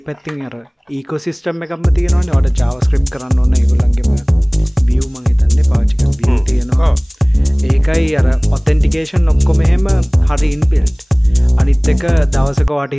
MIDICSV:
0, 0, Header, 1, 3, 480
1, 0, Start_track
1, 0, Key_signature, 4, "minor"
1, 0, Tempo, 487805
1, 1814, Time_signature, 4, 2, 24, 8
1, 12476, End_track
2, 0, Start_track
2, 0, Title_t, "Detuned saw bass"
2, 0, Program_c, 0, 39
2, 1815, Note_on_c, 0, 37, 90
2, 1919, Note_off_c, 0, 37, 0
2, 2053, Note_on_c, 0, 37, 84
2, 2158, Note_off_c, 0, 37, 0
2, 2294, Note_on_c, 0, 40, 87
2, 2399, Note_off_c, 0, 40, 0
2, 2535, Note_on_c, 0, 32, 95
2, 2639, Note_off_c, 0, 32, 0
2, 2906, Note_on_c, 0, 37, 95
2, 2992, Note_off_c, 0, 37, 0
2, 3386, Note_on_c, 0, 37, 90
2, 3699, Note_off_c, 0, 37, 0
2, 3737, Note_on_c, 0, 37, 95
2, 3840, Note_off_c, 0, 37, 0
2, 3976, Note_on_c, 0, 37, 84
2, 4080, Note_off_c, 0, 37, 0
2, 4215, Note_on_c, 0, 40, 90
2, 4319, Note_off_c, 0, 40, 0
2, 4455, Note_on_c, 0, 32, 87
2, 4559, Note_off_c, 0, 32, 0
2, 4828, Note_on_c, 0, 37, 95
2, 4913, Note_off_c, 0, 37, 0
2, 5309, Note_on_c, 0, 37, 95
2, 5620, Note_off_c, 0, 37, 0
2, 5656, Note_on_c, 0, 37, 96
2, 5760, Note_off_c, 0, 37, 0
2, 5895, Note_on_c, 0, 37, 85
2, 5999, Note_off_c, 0, 37, 0
2, 6135, Note_on_c, 0, 40, 89
2, 6239, Note_off_c, 0, 40, 0
2, 6371, Note_on_c, 0, 32, 93
2, 6477, Note_off_c, 0, 32, 0
2, 6745, Note_on_c, 0, 37, 93
2, 6832, Note_off_c, 0, 37, 0
2, 7225, Note_on_c, 0, 37, 93
2, 7539, Note_off_c, 0, 37, 0
2, 7576, Note_on_c, 0, 37, 92
2, 7679, Note_off_c, 0, 37, 0
2, 7811, Note_on_c, 0, 37, 85
2, 7917, Note_off_c, 0, 37, 0
2, 8055, Note_on_c, 0, 40, 91
2, 8159, Note_off_c, 0, 40, 0
2, 8291, Note_on_c, 0, 32, 93
2, 8397, Note_off_c, 0, 32, 0
2, 8662, Note_on_c, 0, 37, 103
2, 8750, Note_off_c, 0, 37, 0
2, 9145, Note_on_c, 0, 37, 99
2, 9458, Note_off_c, 0, 37, 0
2, 9493, Note_on_c, 0, 35, 95
2, 9598, Note_off_c, 0, 35, 0
2, 9732, Note_on_c, 0, 35, 82
2, 9838, Note_off_c, 0, 35, 0
2, 9973, Note_on_c, 0, 40, 90
2, 10078, Note_off_c, 0, 40, 0
2, 10211, Note_on_c, 0, 30, 90
2, 10317, Note_off_c, 0, 30, 0
2, 10586, Note_on_c, 0, 35, 99
2, 10672, Note_off_c, 0, 35, 0
2, 11061, Note_on_c, 0, 35, 95
2, 11376, Note_off_c, 0, 35, 0
2, 11413, Note_on_c, 0, 35, 99
2, 11518, Note_off_c, 0, 35, 0
2, 11649, Note_on_c, 0, 35, 80
2, 11756, Note_off_c, 0, 35, 0
2, 11895, Note_on_c, 0, 40, 88
2, 11999, Note_off_c, 0, 40, 0
2, 12131, Note_on_c, 0, 30, 91
2, 12237, Note_off_c, 0, 30, 0
2, 12476, End_track
3, 0, Start_track
3, 0, Title_t, "Drums"
3, 1814, Note_on_c, 9, 82, 47
3, 1815, Note_on_c, 9, 36, 109
3, 1913, Note_off_c, 9, 36, 0
3, 1913, Note_off_c, 9, 82, 0
3, 1947, Note_on_c, 9, 82, 23
3, 2046, Note_off_c, 9, 82, 0
3, 2054, Note_on_c, 9, 82, 82
3, 2152, Note_off_c, 9, 82, 0
3, 2186, Note_on_c, 9, 82, 36
3, 2284, Note_off_c, 9, 82, 0
3, 2294, Note_on_c, 9, 36, 110
3, 2294, Note_on_c, 9, 82, 50
3, 2393, Note_off_c, 9, 36, 0
3, 2393, Note_off_c, 9, 82, 0
3, 2427, Note_on_c, 9, 82, 24
3, 2526, Note_off_c, 9, 82, 0
3, 2536, Note_on_c, 9, 82, 91
3, 2634, Note_off_c, 9, 82, 0
3, 2667, Note_on_c, 9, 82, 36
3, 2766, Note_off_c, 9, 82, 0
3, 2775, Note_on_c, 9, 36, 104
3, 2777, Note_on_c, 9, 82, 49
3, 2874, Note_off_c, 9, 36, 0
3, 2876, Note_off_c, 9, 82, 0
3, 2906, Note_on_c, 9, 82, 25
3, 3005, Note_off_c, 9, 82, 0
3, 3015, Note_on_c, 9, 82, 83
3, 3114, Note_off_c, 9, 82, 0
3, 3148, Note_on_c, 9, 82, 34
3, 3246, Note_off_c, 9, 82, 0
3, 3256, Note_on_c, 9, 36, 113
3, 3256, Note_on_c, 9, 82, 49
3, 3354, Note_off_c, 9, 36, 0
3, 3354, Note_off_c, 9, 82, 0
3, 3387, Note_on_c, 9, 82, 25
3, 3485, Note_off_c, 9, 82, 0
3, 3496, Note_on_c, 9, 82, 85
3, 3594, Note_off_c, 9, 82, 0
3, 3628, Note_on_c, 9, 82, 35
3, 3726, Note_off_c, 9, 82, 0
3, 3736, Note_on_c, 9, 36, 108
3, 3737, Note_on_c, 9, 82, 47
3, 3834, Note_off_c, 9, 36, 0
3, 3835, Note_off_c, 9, 82, 0
3, 3868, Note_on_c, 9, 82, 25
3, 3966, Note_off_c, 9, 82, 0
3, 3975, Note_on_c, 9, 82, 88
3, 4074, Note_off_c, 9, 82, 0
3, 4105, Note_on_c, 9, 82, 37
3, 4203, Note_off_c, 9, 82, 0
3, 4215, Note_on_c, 9, 36, 115
3, 4215, Note_on_c, 9, 82, 49
3, 4314, Note_off_c, 9, 36, 0
3, 4314, Note_off_c, 9, 82, 0
3, 4347, Note_on_c, 9, 82, 26
3, 4445, Note_off_c, 9, 82, 0
3, 4456, Note_on_c, 9, 82, 90
3, 4554, Note_off_c, 9, 82, 0
3, 4587, Note_on_c, 9, 82, 39
3, 4686, Note_off_c, 9, 82, 0
3, 4696, Note_on_c, 9, 36, 109
3, 4696, Note_on_c, 9, 82, 51
3, 4794, Note_off_c, 9, 36, 0
3, 4794, Note_off_c, 9, 82, 0
3, 4827, Note_on_c, 9, 82, 26
3, 4926, Note_off_c, 9, 82, 0
3, 4936, Note_on_c, 9, 82, 89
3, 5034, Note_off_c, 9, 82, 0
3, 5069, Note_on_c, 9, 82, 37
3, 5167, Note_off_c, 9, 82, 0
3, 5176, Note_on_c, 9, 36, 111
3, 5176, Note_on_c, 9, 82, 51
3, 5274, Note_off_c, 9, 82, 0
3, 5275, Note_off_c, 9, 36, 0
3, 5309, Note_on_c, 9, 82, 26
3, 5407, Note_off_c, 9, 82, 0
3, 5413, Note_on_c, 9, 82, 84
3, 5512, Note_off_c, 9, 82, 0
3, 5547, Note_on_c, 9, 82, 37
3, 5645, Note_off_c, 9, 82, 0
3, 5654, Note_on_c, 9, 82, 49
3, 5657, Note_on_c, 9, 36, 112
3, 5753, Note_off_c, 9, 82, 0
3, 5755, Note_off_c, 9, 36, 0
3, 5786, Note_on_c, 9, 82, 25
3, 5884, Note_off_c, 9, 82, 0
3, 5895, Note_on_c, 9, 82, 86
3, 5993, Note_off_c, 9, 82, 0
3, 6026, Note_on_c, 9, 82, 38
3, 6124, Note_off_c, 9, 82, 0
3, 6135, Note_on_c, 9, 82, 53
3, 6136, Note_on_c, 9, 36, 115
3, 6234, Note_off_c, 9, 36, 0
3, 6234, Note_off_c, 9, 82, 0
3, 6267, Note_on_c, 9, 82, 26
3, 6365, Note_off_c, 9, 82, 0
3, 6374, Note_on_c, 9, 82, 96
3, 6473, Note_off_c, 9, 82, 0
3, 6507, Note_on_c, 9, 82, 38
3, 6605, Note_off_c, 9, 82, 0
3, 6616, Note_on_c, 9, 36, 110
3, 6616, Note_on_c, 9, 82, 55
3, 6714, Note_off_c, 9, 36, 0
3, 6714, Note_off_c, 9, 82, 0
3, 6749, Note_on_c, 9, 82, 25
3, 6847, Note_off_c, 9, 82, 0
3, 6855, Note_on_c, 9, 82, 89
3, 6953, Note_off_c, 9, 82, 0
3, 6987, Note_on_c, 9, 82, 37
3, 7085, Note_off_c, 9, 82, 0
3, 7094, Note_on_c, 9, 82, 53
3, 7096, Note_on_c, 9, 36, 112
3, 7192, Note_off_c, 9, 82, 0
3, 7194, Note_off_c, 9, 36, 0
3, 7228, Note_on_c, 9, 82, 26
3, 7327, Note_off_c, 9, 82, 0
3, 7335, Note_on_c, 9, 82, 89
3, 7434, Note_off_c, 9, 82, 0
3, 7468, Note_on_c, 9, 82, 38
3, 7566, Note_off_c, 9, 82, 0
3, 7576, Note_on_c, 9, 36, 114
3, 7577, Note_on_c, 9, 82, 52
3, 7674, Note_off_c, 9, 36, 0
3, 7675, Note_off_c, 9, 82, 0
3, 7709, Note_on_c, 9, 82, 24
3, 7807, Note_off_c, 9, 82, 0
3, 7816, Note_on_c, 9, 82, 86
3, 7915, Note_off_c, 9, 82, 0
3, 7948, Note_on_c, 9, 82, 39
3, 8046, Note_off_c, 9, 82, 0
3, 8054, Note_on_c, 9, 36, 118
3, 8055, Note_on_c, 9, 82, 51
3, 8153, Note_off_c, 9, 36, 0
3, 8154, Note_off_c, 9, 82, 0
3, 8188, Note_on_c, 9, 82, 26
3, 8286, Note_off_c, 9, 82, 0
3, 8295, Note_on_c, 9, 82, 95
3, 8394, Note_off_c, 9, 82, 0
3, 8425, Note_on_c, 9, 82, 38
3, 8523, Note_off_c, 9, 82, 0
3, 8533, Note_on_c, 9, 82, 51
3, 8534, Note_on_c, 9, 36, 111
3, 8632, Note_off_c, 9, 36, 0
3, 8632, Note_off_c, 9, 82, 0
3, 8665, Note_on_c, 9, 82, 25
3, 8764, Note_off_c, 9, 82, 0
3, 8773, Note_on_c, 9, 82, 88
3, 8871, Note_off_c, 9, 82, 0
3, 8905, Note_on_c, 9, 82, 35
3, 9004, Note_off_c, 9, 82, 0
3, 9013, Note_on_c, 9, 36, 114
3, 9015, Note_on_c, 9, 82, 50
3, 9112, Note_off_c, 9, 36, 0
3, 9113, Note_off_c, 9, 82, 0
3, 9149, Note_on_c, 9, 82, 25
3, 9248, Note_off_c, 9, 82, 0
3, 9256, Note_on_c, 9, 82, 90
3, 9354, Note_off_c, 9, 82, 0
3, 9386, Note_on_c, 9, 82, 38
3, 9485, Note_off_c, 9, 82, 0
3, 9493, Note_on_c, 9, 36, 105
3, 9494, Note_on_c, 9, 82, 49
3, 9591, Note_off_c, 9, 36, 0
3, 9592, Note_off_c, 9, 82, 0
3, 9627, Note_on_c, 9, 82, 23
3, 9725, Note_off_c, 9, 82, 0
3, 9731, Note_on_c, 9, 82, 84
3, 9830, Note_off_c, 9, 82, 0
3, 9865, Note_on_c, 9, 82, 38
3, 9963, Note_off_c, 9, 82, 0
3, 9971, Note_on_c, 9, 82, 50
3, 9973, Note_on_c, 9, 36, 108
3, 10069, Note_off_c, 9, 82, 0
3, 10072, Note_off_c, 9, 36, 0
3, 10104, Note_on_c, 9, 82, 25
3, 10202, Note_off_c, 9, 82, 0
3, 10212, Note_on_c, 9, 82, 89
3, 10310, Note_off_c, 9, 82, 0
3, 10346, Note_on_c, 9, 82, 36
3, 10444, Note_off_c, 9, 82, 0
3, 10452, Note_on_c, 9, 82, 50
3, 10453, Note_on_c, 9, 36, 101
3, 10550, Note_off_c, 9, 82, 0
3, 10551, Note_off_c, 9, 36, 0
3, 10584, Note_on_c, 9, 82, 26
3, 10682, Note_off_c, 9, 82, 0
3, 10692, Note_on_c, 9, 82, 86
3, 10790, Note_off_c, 9, 82, 0
3, 10824, Note_on_c, 9, 82, 35
3, 10922, Note_off_c, 9, 82, 0
3, 10933, Note_on_c, 9, 36, 107
3, 10934, Note_on_c, 9, 82, 48
3, 11032, Note_off_c, 9, 36, 0
3, 11032, Note_off_c, 9, 82, 0
3, 11066, Note_on_c, 9, 82, 24
3, 11164, Note_off_c, 9, 82, 0
3, 11171, Note_on_c, 9, 82, 86
3, 11269, Note_off_c, 9, 82, 0
3, 11304, Note_on_c, 9, 82, 37
3, 11402, Note_off_c, 9, 82, 0
3, 11413, Note_on_c, 9, 36, 102
3, 11413, Note_on_c, 9, 82, 46
3, 11511, Note_off_c, 9, 82, 0
3, 11512, Note_off_c, 9, 36, 0
3, 11543, Note_on_c, 9, 82, 23
3, 11642, Note_off_c, 9, 82, 0
3, 11651, Note_on_c, 9, 82, 81
3, 11750, Note_off_c, 9, 82, 0
3, 11783, Note_on_c, 9, 82, 37
3, 11881, Note_off_c, 9, 82, 0
3, 11891, Note_on_c, 9, 82, 48
3, 11894, Note_on_c, 9, 36, 105
3, 11989, Note_off_c, 9, 82, 0
3, 11992, Note_off_c, 9, 36, 0
3, 12023, Note_on_c, 9, 82, 24
3, 12122, Note_off_c, 9, 82, 0
3, 12130, Note_on_c, 9, 82, 87
3, 12229, Note_off_c, 9, 82, 0
3, 12264, Note_on_c, 9, 82, 37
3, 12362, Note_off_c, 9, 82, 0
3, 12372, Note_on_c, 9, 82, 47
3, 12374, Note_on_c, 9, 36, 99
3, 12470, Note_off_c, 9, 82, 0
3, 12473, Note_off_c, 9, 36, 0
3, 12476, End_track
0, 0, End_of_file